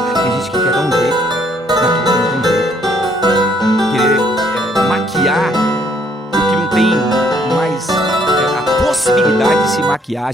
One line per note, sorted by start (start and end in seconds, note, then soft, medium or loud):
0.00 0.12 A2 loud
0.00 0.14 B3 medium
0.00 0.12 B4 medium
0.15 0.39 G2 medium
0.15 0.39 E4 loud
0.15 0.89 E5 medium
0.54 0.77 F#2 medium
0.54 0.72 F#4 medium
0.73 0.91 G4 loud
0.91 1.66 E2 medium
0.91 1.10 A4 medium
0.91 1.66 C5 medium
1.11 1.29 B4 medium
1.31 1.54 D5 loud
1.69 1.87 D#2 medium
1.69 1.73 B4 medium
1.69 1.93 D#5 loud
1.76 1.83 A4 medium
1.82 1.97 B4 medium
1.87 2.06 E2 medium
2.06 2.25 F#2 medium
2.06 2.30 A4 medium
2.06 2.30 B4 medium
2.25 2.44 D#2 medium
2.44 2.68 E2 medium
2.44 2.68 A4 loud
2.44 3.19 C5 medium
2.83 3.07 F#2 medium
2.83 3.02 G4 loud
3.03 3.22 F#4 medium
3.23 3.46 G2 medium
3.23 3.78 E4 medium
3.23 3.29 B4 medium
3.29 3.36 C5 medium
3.35 3.97 B4 medium
3.60 4.73 A2 medium
3.78 3.98 G4 medium
3.98 4.22 F#4 medium
3.98 4.17 A4 medium
4.18 4.37 B4 medium
4.37 4.61 E4 medium
4.37 4.56 C5 medium
4.57 4.75 D5 medium
4.75 5.00 G2 medium
4.75 5.00 G4 medium
4.75 6.29 E5 medium
5.15 5.34 F#2 medium
5.15 5.39 F#4 medium
5.34 5.54 E2 medium
5.54 6.30 D2 medium
5.54 6.30 E4 medium
6.33 6.57 G2 medium
6.33 6.57 G4 medium
6.33 7.85 B4 medium
6.71 6.91 A2 medium
6.71 6.96 F#4 medium
6.92 7.11 B2 medium
7.11 7.30 C3 medium
7.11 7.87 E4 medium
7.31 7.50 D3 medium
7.50 7.74 E3 loud
7.89 8.13 F#3 loud
7.89 8.08 D4 medium
7.89 7.97 D5 medium
7.97 8.05 E5 medium
8.05 8.27 E4 medium
8.05 8.13 D5 medium
8.13 8.21 E5 medium
8.21 8.29 D5 medium
8.27 8.51 D3 medium
8.27 8.46 F#4 medium
8.27 8.37 E5 medium
8.37 8.65 D5 medium
8.47 8.66 D4 medium
8.67 8.90 C3 loud
8.67 8.91 E4 medium
8.67 9.42 C5 medium
9.06 9.24 B2 medium
9.06 9.30 F#4 medium
9.24 9.43 A2 medium
9.44 9.95 G2 medium
9.44 9.68 G4 medium
9.44 9.81 B4 medium
9.82 9.95 B4 medium